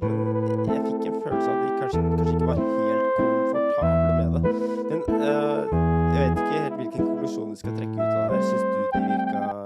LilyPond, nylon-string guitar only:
\new Staff \with { instrumentName = "Nylon-string guitar" } { \time 3/4 \key a \minor \tempo 4 = 95 a,4 <a c' e'>4 <a c' e'>4 | e,4 <a c' e'>4 <a c' e'>4 | e,4 <a b e'>4 <a b e'>4 | e,4 <gis b e'>4 <gis b e'>4 |
a,4 <g a c'>4 <g a c'>4 | }